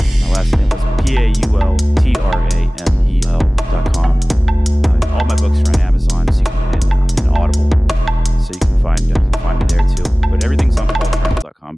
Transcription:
0.00 E1
0.35 closed hi-hat
0.53 E1, kick
0.71 snare, closed hi-hat, low woodblock
0.99 kick
1.07 F#1, closed hi-hat
1.17 low woodblock
1.35 closed hi-hat
1.43 D2, kick, closed hi-hat
1.61 low woodblock
1.79 closed hi-hat
1.97 kick
2.15 E1, snare, closed hi-hat
2.33 low woodblock
2.51 closed hi-hat
2.78 closed hi-hat
2.86 E1, kick, closed hi-hat
3.22 closed hi-hat
3.40 kick
3.58 snare, closed hi-hat, low woodblock
3.86 kick
3.94 F#1, closed hi-hat
4.04 low woodblock
4.22 closed hi-hat
4.30 D2, kick, closed hi-hat
4.48 low woodblock
4.66 closed hi-hat
4.84 kick, closed hi-hat
5.02 D2, snare, closed hi-hat
5.20 low woodblock
5.30 closed hi-hat
5.38 closed hi-hat
5.65 closed hi-hat
5.74 E1, kick, closed hi-hat
6.10 closed hi-hat
6.28 E1, kick
6.46 snare, closed hi-hat, low woodblock
6.73 kick
6.82 F#1, closed hi-hat
6.91 low woodblock
7.09 closed hi-hat
7.17 D2, kick, closed hi-hat
7.36 low woodblock
7.54 closed hi-hat
7.72 kick
7.90 E1, snare, closed hi-hat
8.08 low woodblock
8.26 closed hi-hat
8.53 closed hi-hat
8.61 E1, kick, closed hi-hat
8.97 closed hi-hat
9.15 E1, kick
9.33 snare, closed hi-hat, low woodblock
9.61 kick
9.69 F#1, closed hi-hat
9.79 low woodblock
9.97 closed hi-hat
10.05 D2, kick, closed hi-hat
10.23 low woodblock
10.41 closed hi-hat
10.59 kick, closed hi-hat
10.77 E1, snare, closed hi-hat
10.89 snare
10.95 low woodblock
11.01 snare, closed hi-hat
11.13 snare, closed hi-hat
11.25 snare
11.31 E1, kick
11.37 snare

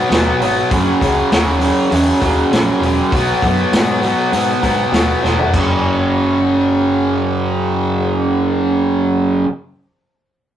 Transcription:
0.09 D#2 B2 F#3 B3, snare, open hi-hat
0.40 G#1 B2 F#3 B3, open hi-hat
0.70 F#1 F#2 C#3 F#3, kick, open hi-hat
1.01 C#2 F#2 C#3 F#3, kick, open hi-hat
1.31 D#2 F#2 C#3 F#3, snare, open hi-hat
1.60 F#2 C#3 F#3, open hi-hat
1.90 E2 F#2 C#3 F#3, open hi-hat
2.21 D#2 F#2 C#3 F#3, kick, open hi-hat
2.51 A#1 F#2 C#3 F#3, snare, open hi-hat
2.80 E1 F#2, open hi-hat
2.84 C#3 F#3
3.12 B1 B2 F#3 B3, kick, open hi-hat
3.42 F#2 B2 F#3 B3, kick, open hi-hat
3.72 G#2 B2 F#3 B3, snare, open hi-hat
4.02 B2 F#3 B3, open hi-hat
4.32 G#2 B2 F#3 B3, open hi-hat
4.62 G#2 B2 F#3 B3, kick, open hi-hat
4.92 D#2 B2 F#3 B3, snare, open hi-hat
5.22 E1 B2 F#3 B3, snare
5.39 floor tom
5.53 F#1 F#2 C#3 F#3, kick, crash

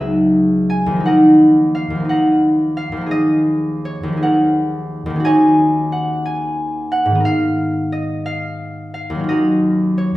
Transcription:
Already playing: C#2 F#3 G#3 B3 D#4 C#5 D#5 E5
0.00 G#4 B4
0.70 G#5
0.86 D#2
0.91 F3
0.96 A#3
1.00 D#4
1.05 A#4 D#5 F#5
1.75 F5
1.90 D#2
1.95 F3
2.00 A#3
2.05 D#4
2.09 A#4 D#5 F#5
2.77 F5
2.92 D#2
2.97 F3
3.01 A#3
3.06 G#4
3.11 D#5
3.85 C#5
4.03 D#2
4.08 F3
4.13 A#3
4.17 G#4
4.23 A#4 C#5 F#5
5.06 D#2
5.10 D#3
5.16 C#4
5.20 F#4
5.25 C#5 D#5 G#5
5.92 F#5
6.26 G#5
6.92 F#5
7.05 G#2
7.10 D#3
7.15 B3
7.20 A#4
7.25 F5
7.92 D#5
8.26 F5
8.94 F5
9.10 D#2
9.15 F#3
9.20 C#4
9.24 F4
9.29 F#4 A#4 D#5
9.98 C#5

